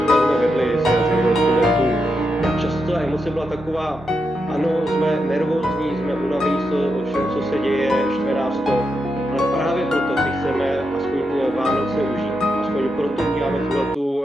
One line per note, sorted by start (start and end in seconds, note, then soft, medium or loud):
0.00 0.84 G#1 medium
0.00 0.47 D#3 medium
0.00 0.90 G#3 medium
0.00 0.35 B3 medium
0.00 0.90 D#4 medium
0.00 0.18 G#4 medium
0.00 0.10 D#5 medium
0.00 0.10 B5 medium
0.00 0.08 D#6 loud
0.08 0.31 B4 medium
0.08 0.34 D#5 medium
0.08 0.34 B5 medium
0.08 0.35 D#6 loud
0.22 0.43 G#4 medium
0.35 0.56 B3 medium
0.47 0.69 D#3 medium
0.61 0.82 D#2 medium
0.74 0.87 D#3 medium
0.85 1.62 A#1 medium
0.85 1.34 A#4 medium
0.85 1.34 F#5 medium
0.85 1.34 A#5 loud
1.00 1.20 D#3 medium
1.11 1.32 F#3 medium
1.25 1.46 A#3 medium
1.36 1.59 D#4 medium
1.36 1.62 A#4 medium
1.36 1.63 A#5 loud
1.51 1.65 F#4 medium
1.62 2.42 A#1 medium
1.62 2.41 F4 medium
1.62 2.41 D5 medium
1.62 2.44 F5 loud
1.76 1.98 D3 medium
1.90 2.12 G#3 medium
2.03 2.26 A#3 medium
2.17 2.39 D4 medium
2.29 2.41 A#3 medium
2.39 4.02 D#2 medium
2.39 4.03 D#3 medium
2.39 4.03 F#3 soft
2.39 4.04 A#3 soft
2.43 4.04 D#1 medium
2.43 3.78 D#4 medium
2.43 3.78 A#4 medium
2.43 3.81 D#5 medium
4.08 5.61 D#2 medium
4.08 4.84 F#4 medium
4.08 4.87 F#5 medium
4.22 4.43 A#3 medium
4.35 4.56 F#3 medium
4.47 4.69 D#4 medium
4.61 4.82 F#3 medium
4.74 4.95 A#3 medium
4.87 5.09 F#3 medium
4.87 5.61 A#4 medium
4.87 5.65 A#5 medium
5.00 5.21 D#4 medium
5.14 5.35 F#3 medium
5.26 5.47 A#3 medium
5.40 5.53 B3 soft
5.51 5.65 A#3 medium
5.63 7.13 B1 medium
5.63 6.37 B4 medium
5.63 6.41 B5 medium
5.77 5.98 A#3 soft
5.89 6.11 F#3 medium
6.03 6.24 D#4 medium
6.16 6.37 F#3 medium
6.28 6.49 A#3 soft
6.40 6.62 F#3 medium
6.40 7.13 D#5 medium
6.40 7.17 D#6 medium
6.53 6.74 D#4 medium
6.66 6.87 F#3 medium
6.79 6.99 A#3 medium
6.91 7.04 B3 soft
7.04 7.17 A#3 medium
7.14 8.62 G#1 medium
7.14 7.87 C#5 medium
7.14 7.90 C#6 medium
7.29 7.49 B3 medium
7.40 7.61 G#3 medium
7.54 7.74 D#4 medium
7.67 7.87 G#3 medium
7.79 7.99 B3 medium
7.90 8.12 G#3 medium
7.90 8.63 B4 medium
7.90 8.66 B5 loud
8.04 8.24 D#4 medium
8.17 8.37 G#3 medium
8.30 8.50 B3 medium
8.43 8.55 C#4 soft
8.55 8.67 B3 medium
8.66 10.13 C#2 medium
8.66 9.38 G#4 medium
8.66 9.41 G#5 medium
8.79 9.00 C#4 medium
8.92 9.12 B3 medium
9.05 9.24 F4 medium
9.17 9.37 B3 medium
9.28 9.49 C#4 medium
9.39 9.61 B3 medium
9.39 9.87 C#5 medium
9.39 9.90 C#6 loud
9.52 9.73 F4 medium
9.65 9.86 B3 medium
9.79 9.99 C#4 medium
9.91 10.04 D#4 medium
9.91 10.15 F5 medium
9.91 10.16 F6 loud
10.05 10.17 C#4 medium
10.17 11.63 F#1 medium
10.17 11.63 F#5 medium
10.17 11.67 F#6 loud
10.29 10.49 C#4 medium
10.42 10.62 A#3 medium
10.54 10.74 F#4 medium
10.67 10.87 A#3 medium
10.80 11.00 C#4 medium
10.91 11.12 A#3 medium
11.04 11.24 F#4 medium
11.17 11.37 A#3 medium
11.30 11.49 C#4 medium
11.43 11.55 D#4 medium
11.54 11.67 C#4 medium
11.65 13.16 G#1 medium
11.65 12.39 D#5 medium
11.65 12.39 D#6 medium
11.79 12.00 B3 medium
11.92 12.12 G#3 medium
12.04 12.25 D#4 medium
12.17 12.38 G#3 medium
12.30 12.51 B3 medium
12.41 12.63 G#3 medium
12.41 12.66 D#5 medium
12.41 12.68 D#6 medium
12.54 12.75 D#4 medium
12.68 12.89 G#3 medium
12.81 13.02 B3 medium
12.94 13.07 C#4 medium
13.07 13.20 B3 medium
13.18 13.95 A#1 medium
13.18 13.69 A#4 medium
13.18 13.69 A#5 medium
13.32 13.54 A#3 medium
13.46 13.68 F#3 medium
13.59 13.81 D#4 medium
13.71 13.95 F#3 medium
13.71 13.95 A#4 medium
13.71 13.95 A#5 medium
13.85 13.95 A#3 medium